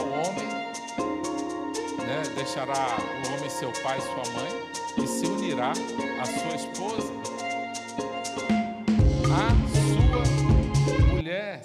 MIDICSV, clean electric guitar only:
0, 0, Header, 1, 3, 480
1, 0, Start_track
1, 0, Key_signature, -5, "major"
1, 0, Tempo, 500000
1, 952, Time_signature, 4, 2, 24, 8
1, 10760, End_track
2, 0, Start_track
2, 0, Title_t, "Clean electric guitar"
2, 0, Program_c, 0, 27
2, 0, Note_on_c, 0, 61, 86
2, 0, Note_on_c, 0, 68, 78
2, 0, Note_on_c, 0, 70, 69
2, 0, Note_on_c, 0, 72, 94
2, 171, Note_off_c, 0, 61, 0
2, 174, Note_off_c, 0, 68, 0
2, 176, Note_off_c, 0, 70, 0
2, 177, Note_off_c, 0, 72, 0
2, 352, Note_on_c, 0, 61, 82
2, 356, Note_on_c, 0, 68, 68
2, 358, Note_on_c, 0, 70, 77
2, 366, Note_on_c, 0, 72, 73
2, 532, Note_off_c, 0, 61, 0
2, 533, Note_off_c, 0, 68, 0
2, 536, Note_off_c, 0, 70, 0
2, 537, Note_off_c, 0, 72, 0
2, 943, Note_on_c, 0, 61, 107
2, 947, Note_on_c, 0, 65, 96
2, 954, Note_on_c, 0, 72, 111
2, 1075, Note_off_c, 0, 61, 0
2, 1077, Note_off_c, 0, 65, 0
2, 1081, Note_off_c, 0, 72, 0
2, 1182, Note_on_c, 0, 61, 76
2, 1189, Note_on_c, 0, 65, 72
2, 1195, Note_on_c, 0, 73, 86
2, 1555, Note_off_c, 0, 61, 0
2, 1558, Note_off_c, 0, 65, 0
2, 1561, Note_off_c, 0, 73, 0
2, 1904, Note_on_c, 0, 61, 81
2, 1910, Note_on_c, 0, 65, 75
2, 1915, Note_on_c, 0, 72, 89
2, 2092, Note_off_c, 0, 61, 0
2, 2095, Note_off_c, 0, 65, 0
2, 2097, Note_off_c, 0, 72, 0
2, 2270, Note_on_c, 0, 61, 78
2, 2275, Note_on_c, 0, 65, 77
2, 2282, Note_on_c, 0, 72, 90
2, 2451, Note_off_c, 0, 61, 0
2, 2454, Note_off_c, 0, 65, 0
2, 2457, Note_off_c, 0, 72, 0
2, 2859, Note_on_c, 0, 61, 102
2, 2864, Note_on_c, 0, 65, 96
2, 2870, Note_on_c, 0, 72, 122
2, 2993, Note_off_c, 0, 61, 0
2, 2996, Note_off_c, 0, 65, 0
2, 2999, Note_off_c, 0, 72, 0
2, 3101, Note_on_c, 0, 61, 85
2, 3107, Note_on_c, 0, 65, 74
2, 3112, Note_on_c, 0, 72, 90
2, 3474, Note_off_c, 0, 61, 0
2, 3477, Note_off_c, 0, 65, 0
2, 3480, Note_off_c, 0, 72, 0
2, 3821, Note_on_c, 0, 61, 83
2, 3827, Note_on_c, 0, 65, 77
2, 3833, Note_on_c, 0, 72, 93
2, 4010, Note_off_c, 0, 61, 0
2, 4013, Note_off_c, 0, 65, 0
2, 4016, Note_off_c, 0, 72, 0
2, 4189, Note_on_c, 0, 61, 81
2, 4195, Note_on_c, 0, 65, 78
2, 4200, Note_on_c, 0, 72, 93
2, 4370, Note_off_c, 0, 61, 0
2, 4373, Note_off_c, 0, 65, 0
2, 4376, Note_off_c, 0, 72, 0
2, 4781, Note_on_c, 0, 61, 111
2, 4785, Note_on_c, 0, 68, 96
2, 4789, Note_on_c, 0, 70, 103
2, 4794, Note_on_c, 0, 72, 116
2, 4914, Note_off_c, 0, 61, 0
2, 4916, Note_off_c, 0, 68, 0
2, 4918, Note_off_c, 0, 70, 0
2, 4920, Note_off_c, 0, 72, 0
2, 5023, Note_on_c, 0, 61, 83
2, 5032, Note_on_c, 0, 70, 76
2, 5033, Note_on_c, 0, 68, 66
2, 5037, Note_on_c, 0, 72, 87
2, 5396, Note_off_c, 0, 61, 0
2, 5398, Note_off_c, 0, 68, 0
2, 5400, Note_off_c, 0, 70, 0
2, 5402, Note_off_c, 0, 72, 0
2, 5743, Note_on_c, 0, 61, 84
2, 5747, Note_on_c, 0, 68, 80
2, 5752, Note_on_c, 0, 70, 77
2, 5759, Note_on_c, 0, 72, 81
2, 5931, Note_off_c, 0, 61, 0
2, 5933, Note_off_c, 0, 68, 0
2, 5936, Note_off_c, 0, 70, 0
2, 5937, Note_off_c, 0, 72, 0
2, 6108, Note_on_c, 0, 61, 83
2, 6116, Note_on_c, 0, 68, 67
2, 6118, Note_on_c, 0, 70, 75
2, 6122, Note_on_c, 0, 72, 92
2, 6291, Note_off_c, 0, 61, 0
2, 6293, Note_off_c, 0, 68, 0
2, 6295, Note_off_c, 0, 70, 0
2, 6297, Note_off_c, 0, 72, 0
2, 6703, Note_on_c, 0, 61, 111
2, 6707, Note_on_c, 0, 68, 94
2, 6709, Note_on_c, 0, 70, 92
2, 6715, Note_on_c, 0, 72, 105
2, 6835, Note_off_c, 0, 61, 0
2, 6837, Note_off_c, 0, 68, 0
2, 6839, Note_off_c, 0, 70, 0
2, 6840, Note_off_c, 0, 72, 0
2, 6940, Note_on_c, 0, 61, 83
2, 6948, Note_on_c, 0, 68, 64
2, 6949, Note_on_c, 0, 70, 77
2, 6957, Note_on_c, 0, 72, 77
2, 7314, Note_off_c, 0, 61, 0
2, 7316, Note_off_c, 0, 68, 0
2, 7319, Note_off_c, 0, 70, 0
2, 7321, Note_off_c, 0, 72, 0
2, 7662, Note_on_c, 0, 61, 86
2, 7667, Note_on_c, 0, 68, 81
2, 7669, Note_on_c, 0, 70, 83
2, 7677, Note_on_c, 0, 72, 79
2, 7851, Note_off_c, 0, 61, 0
2, 7853, Note_off_c, 0, 68, 0
2, 7855, Note_off_c, 0, 70, 0
2, 7857, Note_off_c, 0, 72, 0
2, 8030, Note_on_c, 0, 61, 80
2, 8033, Note_on_c, 0, 68, 70
2, 8043, Note_on_c, 0, 70, 69
2, 8043, Note_on_c, 0, 72, 93
2, 8147, Note_off_c, 0, 61, 0
2, 8150, Note_off_c, 0, 68, 0
2, 8151, Note_off_c, 0, 70, 0
2, 8154, Note_off_c, 0, 72, 0
2, 10760, End_track
3, 0, Start_track
3, 0, Title_t, "Muted clean electric guitar strokes"
3, 700, Note_on_c, 9, 29, 30
3, 796, Note_off_c, 9, 29, 0
3, 2622, Note_on_c, 9, 29, 29
3, 2718, Note_off_c, 9, 29, 0
3, 4546, Note_on_c, 9, 29, 32
3, 4642, Note_off_c, 9, 29, 0
3, 6462, Note_on_c, 9, 29, 30
3, 6558, Note_off_c, 9, 29, 0
3, 10760, End_track
0, 0, End_of_file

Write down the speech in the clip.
o homem, né, deixará o homem seu pai e sua mãe e se unirá a sua esposa. A sua mulher